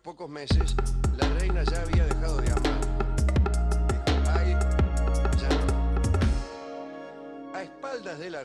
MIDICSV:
0, 0, Header, 1, 5, 480
1, 0, Start_track
1, 0, Key_signature, -4, "minor"
1, 0, Tempo, 357143
1, 680, Time_signature, 4, 2, 24, 8
1, 11264, End_track
2, 0, Start_track
2, 0, Title_t, "Ambient pad"
2, 0, Program_c, 0, 92
2, 676, Note_on_c, 0, 63, 86
2, 848, Note_on_c, 0, 77, 92
2, 1076, Note_on_c, 0, 68, 94
2, 1366, Note_on_c, 0, 75, 83
2, 4514, Note_on_c, 0, 61, 79
2, 4627, Note_on_c, 0, 70, 95
2, 5922, Note_off_c, 0, 68, 0
2, 6068, Note_off_c, 0, 63, 0
2, 8358, Note_off_c, 0, 61, 0
2, 8360, Note_off_c, 0, 70, 0
2, 8362, Note_off_c, 0, 75, 0
2, 8362, Note_off_c, 0, 77, 0
2, 8364, Note_on_c, 0, 63, 79
2, 8443, Note_on_c, 0, 68, 80
2, 8522, Note_on_c, 0, 72, 80
2, 8589, Note_on_c, 0, 77, 80
2, 10227, Note_off_c, 0, 68, 0
2, 10228, Note_off_c, 0, 63, 0
2, 10229, Note_off_c, 0, 72, 0
2, 10231, Note_off_c, 0, 77, 0
2, 11264, End_track
3, 0, Start_track
3, 0, Title_t, "Synth texture"
3, 0, Program_c, 1, 99
3, 4512, Note_on_c, 1, 73, 85
3, 4519, Note_on_c, 1, 61, 85
3, 8367, Note_off_c, 1, 73, 0
3, 8371, Note_off_c, 1, 61, 0
3, 11264, End_track
4, 0, Start_track
4, 0, Title_t, "808-style bass"
4, 0, Program_c, 2, 38
4, 680, Note_on_c, 2, 29, 99
4, 1384, Note_off_c, 2, 29, 0
4, 1639, Note_on_c, 2, 32, 98
4, 2584, Note_off_c, 2, 32, 0
4, 2596, Note_on_c, 2, 29, 98
4, 3302, Note_off_c, 2, 29, 0
4, 3315, Note_on_c, 2, 29, 94
4, 4261, Note_off_c, 2, 29, 0
4, 4276, Note_on_c, 2, 36, 99
4, 4502, Note_off_c, 2, 36, 0
4, 4515, Note_on_c, 2, 34, 99
4, 5221, Note_off_c, 2, 34, 0
4, 5475, Note_on_c, 2, 37, 102
4, 6147, Note_off_c, 2, 37, 0
4, 6147, Note_on_c, 2, 36, 102
4, 6421, Note_off_c, 2, 36, 0
4, 6437, Note_on_c, 2, 34, 101
4, 7142, Note_off_c, 2, 34, 0
4, 7159, Note_on_c, 2, 34, 94
4, 7624, Note_off_c, 2, 34, 0
4, 7638, Note_on_c, 2, 34, 98
4, 8103, Note_off_c, 2, 34, 0
4, 8118, Note_on_c, 2, 41, 99
4, 8343, Note_off_c, 2, 41, 0
4, 8359, Note_on_c, 2, 29, 99
4, 8583, Note_off_c, 2, 29, 0
4, 11264, End_track
5, 0, Start_track
5, 0, Title_t, "Drums"
5, 679, Note_on_c, 9, 36, 122
5, 814, Note_off_c, 9, 36, 0
5, 814, Note_on_c, 9, 37, 57
5, 918, Note_on_c, 9, 42, 83
5, 949, Note_off_c, 9, 37, 0
5, 1052, Note_off_c, 9, 42, 0
5, 1055, Note_on_c, 9, 37, 80
5, 1157, Note_on_c, 9, 82, 69
5, 1190, Note_off_c, 9, 37, 0
5, 1292, Note_off_c, 9, 82, 0
5, 1398, Note_on_c, 9, 36, 62
5, 1400, Note_on_c, 9, 37, 58
5, 1400, Note_on_c, 9, 42, 71
5, 1532, Note_off_c, 9, 36, 0
5, 1534, Note_off_c, 9, 37, 0
5, 1534, Note_off_c, 9, 42, 0
5, 1637, Note_on_c, 9, 37, 82
5, 1637, Note_on_c, 9, 38, 118
5, 1771, Note_off_c, 9, 37, 0
5, 1771, Note_off_c, 9, 38, 0
5, 1879, Note_on_c, 9, 42, 82
5, 2010, Note_on_c, 9, 37, 55
5, 2013, Note_off_c, 9, 42, 0
5, 2145, Note_off_c, 9, 37, 0
5, 2251, Note_on_c, 9, 37, 86
5, 2354, Note_on_c, 9, 42, 70
5, 2386, Note_off_c, 9, 37, 0
5, 2488, Note_off_c, 9, 42, 0
5, 2491, Note_on_c, 9, 42, 39
5, 2491, Note_on_c, 9, 82, 39
5, 2594, Note_on_c, 9, 37, 54
5, 2596, Note_on_c, 9, 36, 124
5, 2626, Note_off_c, 9, 42, 0
5, 2626, Note_off_c, 9, 82, 0
5, 2729, Note_off_c, 9, 37, 0
5, 2730, Note_off_c, 9, 36, 0
5, 2834, Note_on_c, 9, 37, 80
5, 2834, Note_on_c, 9, 42, 85
5, 2969, Note_off_c, 9, 37, 0
5, 2969, Note_off_c, 9, 42, 0
5, 3070, Note_on_c, 9, 82, 65
5, 3204, Note_off_c, 9, 82, 0
5, 3210, Note_on_c, 9, 37, 56
5, 3312, Note_on_c, 9, 42, 68
5, 3316, Note_on_c, 9, 36, 67
5, 3344, Note_off_c, 9, 37, 0
5, 3359, Note_off_c, 9, 42, 0
5, 3359, Note_on_c, 9, 42, 56
5, 3396, Note_off_c, 9, 42, 0
5, 3396, Note_on_c, 9, 42, 47
5, 3450, Note_off_c, 9, 36, 0
5, 3452, Note_off_c, 9, 42, 0
5, 3452, Note_on_c, 9, 37, 80
5, 3452, Note_on_c, 9, 42, 37
5, 3475, Note_off_c, 9, 42, 0
5, 3475, Note_on_c, 9, 42, 30
5, 3521, Note_off_c, 9, 42, 0
5, 3521, Note_on_c, 9, 42, 25
5, 3557, Note_on_c, 9, 38, 120
5, 3586, Note_off_c, 9, 37, 0
5, 3655, Note_off_c, 9, 42, 0
5, 3691, Note_off_c, 9, 38, 0
5, 3796, Note_on_c, 9, 37, 56
5, 3796, Note_on_c, 9, 42, 84
5, 3931, Note_off_c, 9, 37, 0
5, 3931, Note_off_c, 9, 42, 0
5, 4037, Note_on_c, 9, 37, 83
5, 4171, Note_off_c, 9, 37, 0
5, 4275, Note_on_c, 9, 42, 72
5, 4275, Note_on_c, 9, 82, 68
5, 4276, Note_on_c, 9, 36, 66
5, 4410, Note_off_c, 9, 36, 0
5, 4410, Note_off_c, 9, 42, 0
5, 4410, Note_off_c, 9, 82, 0
5, 4416, Note_on_c, 9, 37, 56
5, 4416, Note_on_c, 9, 42, 40
5, 4516, Note_on_c, 9, 36, 127
5, 4550, Note_off_c, 9, 37, 0
5, 4550, Note_off_c, 9, 42, 0
5, 4650, Note_off_c, 9, 36, 0
5, 4650, Note_on_c, 9, 37, 83
5, 4755, Note_on_c, 9, 42, 83
5, 4785, Note_off_c, 9, 37, 0
5, 4889, Note_off_c, 9, 42, 0
5, 4995, Note_on_c, 9, 37, 53
5, 4995, Note_on_c, 9, 82, 66
5, 5129, Note_off_c, 9, 37, 0
5, 5129, Note_off_c, 9, 82, 0
5, 5233, Note_on_c, 9, 37, 78
5, 5233, Note_on_c, 9, 42, 71
5, 5236, Note_on_c, 9, 36, 68
5, 5368, Note_off_c, 9, 37, 0
5, 5368, Note_off_c, 9, 42, 0
5, 5370, Note_off_c, 9, 36, 0
5, 5471, Note_on_c, 9, 38, 127
5, 5605, Note_off_c, 9, 38, 0
5, 5611, Note_on_c, 9, 37, 51
5, 5717, Note_on_c, 9, 42, 84
5, 5745, Note_off_c, 9, 37, 0
5, 5851, Note_off_c, 9, 42, 0
5, 5852, Note_on_c, 9, 37, 80
5, 5986, Note_off_c, 9, 37, 0
5, 6197, Note_on_c, 9, 37, 53
5, 6197, Note_on_c, 9, 42, 69
5, 6331, Note_off_c, 9, 37, 0
5, 6331, Note_off_c, 9, 42, 0
5, 6334, Note_on_c, 9, 42, 38
5, 6438, Note_on_c, 9, 36, 127
5, 6438, Note_on_c, 9, 37, 78
5, 6468, Note_off_c, 9, 42, 0
5, 6572, Note_off_c, 9, 36, 0
5, 6572, Note_off_c, 9, 37, 0
5, 6680, Note_on_c, 9, 42, 78
5, 6814, Note_off_c, 9, 42, 0
5, 6820, Note_on_c, 9, 37, 48
5, 6919, Note_on_c, 9, 82, 68
5, 6954, Note_off_c, 9, 37, 0
5, 7053, Note_off_c, 9, 82, 0
5, 7057, Note_on_c, 9, 37, 75
5, 7158, Note_on_c, 9, 42, 68
5, 7159, Note_on_c, 9, 36, 64
5, 7191, Note_off_c, 9, 37, 0
5, 7292, Note_off_c, 9, 42, 0
5, 7293, Note_off_c, 9, 36, 0
5, 7399, Note_on_c, 9, 37, 51
5, 7399, Note_on_c, 9, 38, 123
5, 7534, Note_off_c, 9, 37, 0
5, 7534, Note_off_c, 9, 38, 0
5, 7538, Note_on_c, 9, 82, 35
5, 7641, Note_on_c, 9, 37, 76
5, 7641, Note_on_c, 9, 42, 81
5, 7672, Note_off_c, 9, 82, 0
5, 7776, Note_off_c, 9, 37, 0
5, 7776, Note_off_c, 9, 42, 0
5, 8018, Note_on_c, 9, 37, 54
5, 8119, Note_on_c, 9, 36, 66
5, 8119, Note_on_c, 9, 42, 67
5, 8119, Note_on_c, 9, 82, 66
5, 8152, Note_off_c, 9, 37, 0
5, 8253, Note_off_c, 9, 36, 0
5, 8253, Note_off_c, 9, 42, 0
5, 8253, Note_off_c, 9, 82, 0
5, 8255, Note_on_c, 9, 37, 78
5, 8255, Note_on_c, 9, 42, 39
5, 8359, Note_on_c, 9, 36, 108
5, 8359, Note_on_c, 9, 38, 104
5, 8359, Note_on_c, 9, 49, 91
5, 8389, Note_off_c, 9, 37, 0
5, 8389, Note_off_c, 9, 42, 0
5, 8493, Note_off_c, 9, 36, 0
5, 8493, Note_off_c, 9, 38, 0
5, 8493, Note_off_c, 9, 49, 0
5, 11264, End_track
0, 0, End_of_file